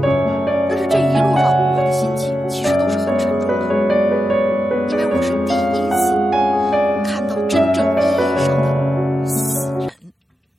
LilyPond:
<<
  \new Staff \with { instrumentName = "Grand piano" } { \time 3/4 \key fis \minor \tempo 4 = 73 cis''8 d''8 e''16 gis''16 fis''8 cis''4 | d''8 cis''8 b'16 cis''16 d''16 b'16 cis''8 b'16 d''16 | cis''8 eis''8 fis''8 gis''8 d''4 | e''16 cis''16 d''16 b'16 cis''4 r4 | }
  \new Staff \with { instrumentName = "Grand piano" } { \time 3/4 \key fis \minor fis,16 a16 cis'16 fis'16 cis16 a16 cis'16 fis'8 a16 cis'16 fis'16 | fis,16 gis16 b16 gis'16 fis16 gis16 b16 gis'8 gis16 b16 gis'16 | eis,16 gis16 cis'16 gis'16 eis16 gis16 cis'16 gis'8 gis16 cis'16 gis'16 | fis,16 a16 cis'16 fis'16 cis16 a16 cis'16 fis'8 a16 cis'16 fis'16 | }
>>